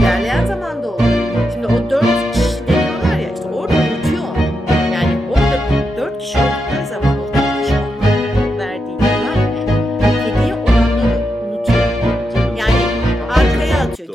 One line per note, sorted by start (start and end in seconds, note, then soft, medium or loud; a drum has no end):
0.00 5.31 A#2 soft
0.00 0.32 A#3 soft
0.00 0.31 F4 soft
0.00 2.64 D5 soft
0.00 0.32 D5 soft
0.33 0.42 A#1 soft
0.33 0.41 A#2 soft
0.33 0.41 F3 soft
0.33 0.42 D#4 soft
0.33 0.42 B4 soft
0.99 1.10 A#1 soft
0.99 1.07 A#2 soft
0.99 1.32 A#3 soft
0.99 1.33 F4 soft
0.99 1.32 D5 soft
1.33 1.43 A#1 soft
1.33 1.41 A#2 soft
1.33 1.42 F3 soft
1.33 1.43 D#4 soft
1.33 1.43 B4 soft
1.68 1.77 A#1 soft
1.68 1.76 A#2 soft
1.68 1.77 A#3 soft
1.68 1.76 F4 soft
1.68 1.77 D5 soft
2.01 2.10 A#1 soft
2.01 2.09 A#2 medium
2.01 2.33 A#3 soft
2.01 2.34 F4 medium
2.01 2.33 D5 soft
2.35 2.44 A#1 soft
2.35 2.43 A#2 soft
2.35 2.45 F3 soft
2.35 2.44 D#4 soft
2.35 2.46 B4 soft
2.68 2.77 D#2 soft
2.68 2.76 D#3 soft
2.68 5.32 F#3 soft
2.68 3.01 A#3 soft
2.68 3.01 F#4 soft
2.68 3.02 D#5 soft
3.02 3.10 D#2 soft
3.02 3.11 D#3 soft
3.02 3.13 A#3 soft
3.02 3.11 F4 soft
3.02 3.12 C#5 soft
3.69 3.77 D#2 medium
3.69 3.78 D#3 medium
3.69 4.01 A#3 soft
3.69 4.01 F#4 soft
3.69 4.01 D#5 soft
4.02 4.11 D#2 soft
4.02 4.11 D#3 soft
4.02 4.12 A#3 soft
4.02 4.10 F4 soft
4.02 4.12 C#5 soft
4.34 4.44 D#2 soft
4.34 4.44 D#3 soft
4.34 4.45 A#3 soft
4.34 4.42 F#4 soft
4.38 4.46 D#5 soft
4.67 4.77 D#2 soft
4.67 4.77 D#3 medium
4.67 5.01 A#3 medium
4.67 4.99 F#4 soft
4.67 5.01 D#5 soft
5.01 5.11 D#2 soft
5.01 5.10 D#3 soft
5.01 5.11 A#3 soft
5.01 5.09 F4 soft
5.01 5.12 C#5 soft
5.35 5.44 C#2 soft
5.35 5.43 C#3 medium
5.35 7.86 G#3 soft
5.35 5.67 C#4 soft
5.35 5.67 G#4 medium
5.35 8.65 G#4 soft
5.35 5.67 F5 medium
5.35 taiko medium
5.68 5.77 C#2 soft
5.68 5.76 C#3 soft
5.68 5.78 C#4 soft
5.68 5.77 F#4 soft
5.68 5.78 D#5 soft
6.35 6.43 C#2 medium
6.35 6.43 C#3 medium
6.35 6.67 C#4 soft
6.35 6.66 G#4 soft
6.35 6.67 F5 medium
6.68 6.77 C#2 soft
6.68 6.78 C#3 soft
6.68 6.78 C#4 soft
6.68 6.76 F#4 soft
6.68 6.77 D#5 soft
7.02 7.10 C#2 soft
7.02 7.11 C#3 soft
7.02 7.10 C#4 soft
7.02 7.10 G#4 soft
7.02 7.12 F5 soft
7.34 7.42 C#2 medium
7.34 7.44 C#3 medium
7.34 7.67 C#4 medium
7.34 7.66 G#4 soft
7.34 7.67 F5 medium
7.68 7.76 C#2 soft
7.68 7.77 C#3 soft
7.68 7.76 C#4 soft
7.68 7.76 F#4 soft
7.68 7.78 D#5 soft
8.01 8.10 G#1 medium
8.01 8.09 G#2 medium
8.01 10.65 B3 soft
8.01 8.34 B3 soft
8.01 8.33 G#4 soft
8.01 8.33 D#5 medium
8.33 8.42 G#1 soft
8.33 8.43 G#2 soft
8.33 8.44 B3 soft
8.33 8.41 F#4 soft
8.33 8.44 C#5 soft
8.69 10.69 D#4 soft
9.01 9.09 G#1 medium
9.01 9.09 G#2 medium
9.01 9.32 B3 medium
9.01 9.33 G#4 medium
9.01 9.33 D#5 soft
9.34 9.42 G#1 soft
9.34 9.43 G#2 soft
9.34 9.44 B3 soft
9.34 9.42 F#4 soft
9.34 9.44 C#5 soft
9.67 9.75 G#1 soft
9.67 9.76 G#2 soft
9.67 9.78 B3 soft
9.67 9.75 G#4 soft
9.67 9.76 D#5 soft
10.01 10.09 G#1 medium
10.01 10.09 G#2 medium
10.01 10.33 B3 medium
10.01 10.32 G#4 medium
10.01 10.34 D#5 medium
10.35 10.43 G#1 soft
10.35 10.43 G#2 soft
10.35 10.43 B3 soft
10.35 10.43 F#4 soft
10.35 10.43 C#5 soft
10.68 10.77 A#1 medium
10.68 13.95 A#2 soft
10.68 10.77 A#2 medium
10.68 11.00 A#3 medium
10.68 10.99 F4 medium
10.68 10.99 D5 medium
10.68 13.33 D5 soft
10.68 taiko medium
11.02 11.11 A#1 soft
11.02 11.11 A#2 soft
11.02 11.11 F3 soft
11.02 11.10 D#4 soft
11.02 11.11 B4 soft
11.68 11.77 A#1 medium
11.68 11.77 A#2 medium
11.68 12.01 A#3 medium
11.68 12.00 F4 medium
11.68 12.01 D5 medium
11.68 taiko medium
12.02 12.10 A#1 soft
12.02 12.11 A#2 soft
12.02 12.12 F3 soft
12.02 12.10 D#4 soft
12.02 12.12 B4 soft
12.34 12.43 A#1 soft
12.34 12.44 A#2 soft
12.34 12.45 A#3 soft
12.34 12.42 F4 soft
12.34 12.44 D5 medium
12.68 12.76 A#1 medium
12.68 12.78 A#2 medium
12.68 13.01 A#3 medium
12.68 13.01 F4 medium
12.68 13.01 D5 medium
12.68 taiko medium
13.01 13.09 A#1 soft
13.01 13.10 A#2 soft
13.01 13.12 F3 soft
13.01 13.11 D#4 soft
13.01 13.12 B4 soft
13.35 13.44 D#2 medium
13.35 13.44 D#3 medium
13.35 13.95 F#3 medium
13.35 13.68 A#3 medium
13.35 13.67 F#4 medium
13.35 13.67 D#5 medium
13.35 taiko medium
13.70 13.78 D#2 soft
13.70 13.78 D#3 soft
13.70 13.79 A#3 soft
13.70 13.78 F4 soft
13.70 13.78 C#5 soft